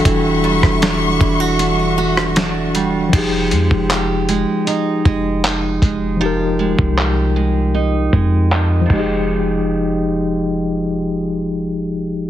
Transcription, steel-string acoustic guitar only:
0.00 0.43 G3 medium
0.00 0.81 D4 medium
0.00 1.20 F#4 medium
0.05 3.13 E3 medium
0.44 2.74 G3 medium
0.82 1.58 D4 medium
1.21 1.40 E4 medium
1.40 1.97 F#4 medium
1.59 2.35 D4 medium
1.98 3.14 F#4 medium
2.36 3.21 D4 medium
2.75 3.51 G3 medium
3.13 6.20 F3 medium
3.13 3.90 G4 medium
3.52 4.28 G#3 medium
3.90 6.21 G4 medium
4.29 5.05 G#3 medium
4.67 5.43 D#4 medium
5.05 5.82 G#3 medium
5.44 7.74 D#4 medium
5.82 6.59 G#3 medium
6.21 8.85 F3 medium
6.21 6.97 G4 medium
6.59 7.36 G#3 medium
6.98 8.94 G4 medium
7.36 8.13 G#3 medium
7.75 8.51 D#4 medium
8.13 8.91 G#3 medium
8.52 8.95 D#4 medium
8.86 12.29 F3 medium
8.91 12.29 G#3 medium
8.95 12.29 D#4 medium
8.95 12.29 G4 medium

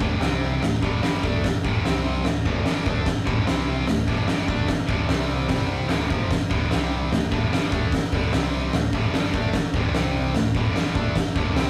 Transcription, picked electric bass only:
0.01 0.20 D1 medium
0.23 0.60 C2 medium
0.63 0.81 D1 medium
0.82 1.01 D1 loud
1.23 1.42 D2 medium
1.64 1.84 D1 medium
1.87 2.24 C2 loud
2.26 2.44 D1 medium
2.45 2.65 D1 loud
2.66 2.85 G1 loud
2.86 3.05 D2 loud
3.27 3.46 D1 medium
3.48 3.86 C2 loud
3.89 4.08 D1 medium
4.08 4.28 D1 medium
4.29 4.48 G1 loud
4.48 4.68 D2 medium
4.89 5.08 D1 medium
5.09 5.47 C2 loud
5.50 5.88 C2 medium
5.91 6.10 D1 loud
6.10 6.30 F1 medium
6.51 6.70 D1 medium
6.72 7.10 C2 loud
7.12 7.31 D1 medium
7.32 7.50 D1 medium
7.51 7.71 G1 loud
7.71 7.91 D2 loud
8.12 8.31 D1 medium
8.32 8.70 C2 medium
8.73 8.92 D1 medium
8.93 9.11 D1 medium
9.12 9.32 G1 loud
9.33 9.53 D2 medium
9.73 9.92 D1 medium
9.93 10.31 C2 loud
10.34 10.53 D1 medium
10.55 10.74 D1 medium
10.75 10.94 G1 loud
10.95 11.14 D2 medium
11.35 11.53 D1 medium
11.54 11.70 C2 loud

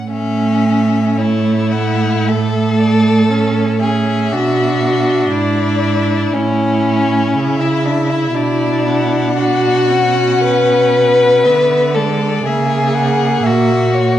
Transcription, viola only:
0.10 3.31 A3 soft
3.30 3.81 C#4 soft
3.81 4.34 C#4 soft
4.32 6.37 D4 medium
6.36 7.35 E4 soft
7.36 9.33 E4 soft
9.37 9.91 D4 medium
9.90 11.47 C#4 medium
11.45 11.97 B3 medium
11.96 12.47 G#3 medium
12.46 14.19 A#3 medium

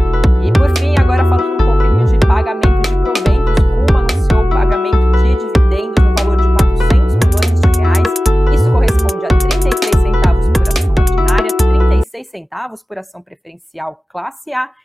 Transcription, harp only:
0.00 1.17 E4 medium
0.00 0.61 F#4 medium
0.00 1.59 A4 medium
0.00 0.13 B4 medium
0.13 1.79 B4 medium
0.55 1.03 G4 medium
0.97 2.28 F#4 medium
1.18 1.38 E4 medium
1.38 2.84 E4 medium
1.59 3.26 A4 medium
1.80 3.46 B4 medium
2.22 2.69 G4 medium
2.63 3.94 F#4 medium
2.84 3.05 E4 medium
3.05 4.51 E4 medium
3.26 4.92 A4 medium
3.47 5.13 B4 medium
3.88 4.36 G4 medium
4.30 5.61 F#4 medium
4.51 4.71 E4 medium
4.72 6.17 E4 medium
4.92 6.59 A4 medium
5.13 6.80 B4 medium
5.55 6.03 G4 medium
5.97 7.28 F#4 medium
6.17 6.38 E4 medium
6.38 7.84 E4 medium
6.59 8.25 A4 medium
6.80 8.46 B4 medium
7.22 7.69 G4 medium
7.63 8.94 F#4 medium
7.84 8.05 E4 medium
8.05 9.50 E4 medium
8.26 9.92 A4 medium
8.46 10.13 B4 medium
8.88 9.36 G4 medium
9.30 10.61 F#4 medium
9.51 9.71 E4 medium
9.72 11.17 E4 medium
9.92 11.59 A4 medium
10.13 11.80 B4 medium
10.55 11.03 G4 medium
10.97 12.04 F#4 medium
11.18 11.38 E4 medium
11.38 12.04 E4 medium
11.59 12.04 A4 loud
11.80 12.04 B4 medium

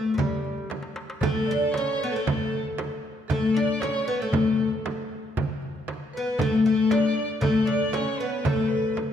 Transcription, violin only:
1.22 1.74 A4 medium
1.72 2.13 C#5 medium
2.12 2.64 A4 medium
3.29 3.56 A4 medium
3.55 3.82 D5 medium
3.81 4.19 C#5 medium
4.20 4.67 A4 medium
6.15 6.40 B4 medium
6.39 6.63 A4 medium
6.64 6.92 A4 medium
6.91 7.29 D5 medium
7.42 7.67 A4 medium
7.66 7.94 D5 medium
7.93 8.21 C#5 medium
8.19 8.46 B4 medium
8.44 8.70 A4 medium
8.69 8.96 B4 medium

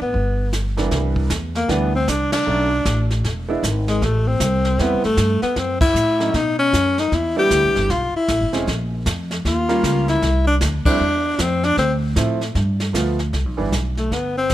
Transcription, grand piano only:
0.77 1.27 C2 medium
0.77 1.27 E3 medium
0.77 1.27 G3 medium
0.77 1.28 B3 medium
0.77 1.27 D4 medium
1.68 1.91 E3 medium
1.68 1.91 G3 medium
1.68 1.91 B3 medium
1.68 1.91 D4 medium
2.46 2.68 F#3 medium
2.46 2.69 A3 medium
2.46 2.69 C#4 soft
2.46 2.69 D4 medium
3.48 3.61 G#3 medium
3.48 3.61 B3 medium
3.48 3.62 D4 medium
3.48 3.62 E4 medium
4.80 5.02 G3 medium
4.80 5.02 B3 medium
4.80 5.02 C4 medium
4.80 5.02 E4 medium
6.19 6.32 F#3 medium
6.19 6.33 A3 medium
6.19 6.33 C#4 medium
6.19 6.33 D#4 medium
7.36 7.87 G3 medium
7.36 7.87 B3 medium
7.36 7.87 D4 medium
7.36 7.87 E4 medium
8.53 8.66 G#3 medium
8.53 8.66 C4 medium
8.53 8.66 C#4 medium
8.53 8.66 G#4 medium
9.69 10.19 G3 medium
9.69 10.19 A#3 medium
9.69 10.20 C#4 medium
9.69 10.20 F4 medium
10.85 10.99 G3 medium
10.85 10.99 A3 medium
10.85 10.99 C4 medium
10.85 10.99 E4 medium
12.16 12.39 F3 medium
12.16 12.39 A3 medium
12.16 12.39 C4 medium
12.16 12.39 E4 medium
12.93 13.16 F3 medium
12.93 13.16 A3 medium
12.93 13.17 B3 medium
12.93 13.17 F4 medium
13.57 13.70 E3 medium
13.57 13.71 G3 medium
13.57 13.71 B3 medium
13.57 13.71 D4 medium

